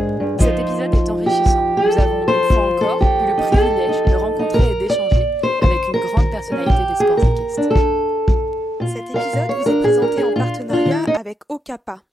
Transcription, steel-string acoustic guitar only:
0.00 0.20 G#2 medium
0.00 0.38 D4 medium
0.00 0.37 G#4 medium
0.00 0.38 A#4 medium
0.20 0.38 G2 medium
0.39 0.88 F2 medium
0.39 4.59 F3 soft
0.39 2.48 D#4 soft
0.39 1.77 F4 soft
0.39 1.26 C5 soft
0.92 1.41 F2 medium
1.26 2.27 G4 medium
1.46 1.94 F2 medium
1.77 2.49 A4 medium
1.98 2.46 F2 medium
2.28 3.00 C5 loud
2.50 2.99 F2 medium
2.50 2.80 F4 medium
2.81 3.51 A4 medium
3.01 3.51 F2 medium
3.01 4.07 G4 medium
3.37 3.87 D#4 soft
3.52 4.03 F2 medium
3.52 4.59 A4 medium
3.89 4.38 D#4 soft
4.05 4.55 F2 medium
4.39 4.57 D#4 soft
4.54 5.07 A#2 medium
4.54 4.89 A#4 loud
4.89 5.43 D5 loud
5.11 5.60 A#2 medium
5.43 5.61 C5 medium
5.62 6.13 D#3 medium
5.62 5.93 C5 loud
5.94 6.66 A#4 medium
6.18 6.66 D#3 medium
6.52 6.68 C#4 soft
6.66 7.18 A#2 medium
6.66 7.17 G4 medium
7.00 7.12 G#4 medium
7.17 7.70 A#2 medium
7.17 7.70 A#4 medium
7.57 7.73 D4 soft
7.71 8.77 A4 medium
7.76 8.24 F2 medium
8.28 8.76 F2 medium
8.80 9.28 A#2 medium
8.80 9.84 F4 soft
9.14 9.49 A#4 soft
9.14 9.50 F5 loud
9.33 9.81 A#2 medium
9.49 9.66 C#5 medium
9.66 10.69 D4 soft
9.66 9.84 A#4 medium
9.84 10.33 A#2 medium
9.84 10.02 G#4 medium
10.02 10.19 A#4 medium
10.17 10.35 G#4 medium
10.36 10.85 A#2 medium
10.36 10.54 F4 medium
10.70 10.87 D4 soft
10.70 10.91 F4 medium
10.85 11.17 D#3 medium
10.91 11.07 E4 medium
11.07 11.17 D#4 medium

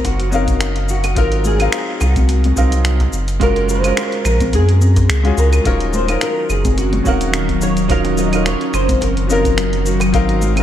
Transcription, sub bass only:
0.05 1.18 F#1 medium
1.17 1.68 G#1 medium
2.01 2.52 C2 loud
2.57 3.09 C2 medium
3.13 3.93 F#1 medium
4.25 4.55 A#1 loud
4.53 5.09 F#2 medium
5.09 5.32 C#2 medium
5.38 5.60 C#2 loud
5.65 6.17 D#1 loud
6.50 7.01 F#1 loud
7.06 8.56 D#1 medium
8.74 8.96 F#1 loud
9.02 10.15 F#1 medium
10.14 10.62 G#1 medium

